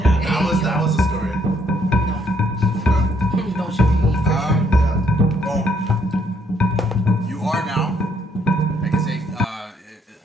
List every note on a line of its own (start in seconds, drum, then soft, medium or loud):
0.05 taiko medium
0.05 taiko mid medium
0.05 taiko high medium
0.05 high woodblock soft
0.29 taiko mid medium
0.29 taiko high medium
0.40 taiko mid medium
0.40 taiko high medium
0.40 high woodblock soft
0.52 taiko mid medium
0.52 taiko high medium
0.52 high woodblock soft
0.63 taiko mid medium
0.75 taiko mid medium
0.75 taiko high medium
0.75 high woodblock soft
0.86 taiko mid medium
0.86 taiko high medium
0.98 taiko medium
0.98 taiko high medium
0.98 high woodblock medium
1.22 taiko high medium
1.33 taiko high medium
1.33 high woodblock soft
1.45 taiko mid loud
1.45 taiko high medium
1.68 taiko mid loud
1.68 taiko high medium
1.68 high woodblock soft
1.82 taiko high medium
1.92 taiko medium
1.92 taiko low-mid medium
1.92 taiko high medium
1.92 high woodblock medium
2.16 taiko high medium
2.27 taiko high medium
2.27 high woodblock soft
2.39 taiko low-mid medium
2.39 taiko high medium
2.39 high woodblock soft
2.50 taiko low-mid medium
2.62 taiko low-mid medium
2.62 taiko high medium
2.62 high woodblock soft
2.75 taiko high medium
2.86 taiko loud
2.86 taiko low-mid medium
2.86 taiko high medium
2.86 high woodblock medium
2.97 taiko low-mid medium
3.09 taiko low-mid medium
3.09 taiko high medium
3.21 taiko low-mid medium
3.21 taiko high medium
3.21 high woodblock soft
3.33 taiko high medium
3.55 taiko high medium
3.55 high woodblock soft
3.68 taiko high medium
3.79 taiko loud
3.79 taiko low-mid medium
3.79 taiko mid loud
3.79 taiko high medium
3.79 high woodblock medium
4.02 taiko low-mid loud
4.02 taiko mid loud
4.02 taiko high medium
4.14 taiko high medium
4.14 high woodblock soft
4.26 taiko low-mid loud
4.26 taiko mid loud
4.26 taiko high medium
4.26 high woodblock soft
4.49 taiko low-mid loud
4.49 taiko mid loud
4.49 taiko high medium
4.49 high woodblock soft
4.62 taiko high medium
4.72 taiko loud
4.72 taiko low-mid medium
4.72 taiko mid medium
4.72 taiko high medium
4.72 high woodblock medium
4.96 taiko low-mid medium
4.96 taiko mid medium
4.96 taiko high medium
5.08 taiko low-mid medium
5.08 taiko mid medium
5.08 taiko high medium
5.08 high woodblock soft
5.19 taiko low-mid loud
5.19 taiko mid loud
5.19 taiko high medium
5.43 taiko high medium
5.43 high woodblock soft
5.54 taiko low-mid medium
5.54 taiko mid medium
5.54 taiko high medium
5.67 taiko high medium
5.67 high woodblock medium
5.89 taiko low-mid medium
5.89 taiko high soft
5.89 high woodblock soft
6.03 taiko high medium
6.13 taiko high medium
6.13 high woodblock soft
6.49 taiko high medium
6.60 taiko low-mid medium
6.60 taiko high medium
6.60 high woodblock medium
6.72 taiko low-mid medium
6.83 taiko low-mid medium
6.95 taiko low-mid medium
6.95 taiko high medium
7.07 taiko low-mid medium
7.07 taiko high medium
7.07 high woodblock soft
7.42 taiko high medium
7.54 taiko high medium
7.54 high woodblock medium
7.77 taiko mid loud
7.77 taiko high soft
7.77 high woodblock soft
7.89 taiko high medium
8.00 taiko high medium
8.00 high woodblock soft
8.35 taiko high medium
8.46 taiko mid medium
8.46 taiko high medium
8.46 high woodblock soft
8.58 taiko mid medium
8.70 taiko mid medium
8.81 taiko mid medium
8.81 taiko high medium
8.93 taiko mid loud
8.93 taiko high medium
8.93 high woodblock soft
9.28 taiko high medium
9.40 taiko low-mid medium
9.40 taiko high medium
9.40 high woodblock medium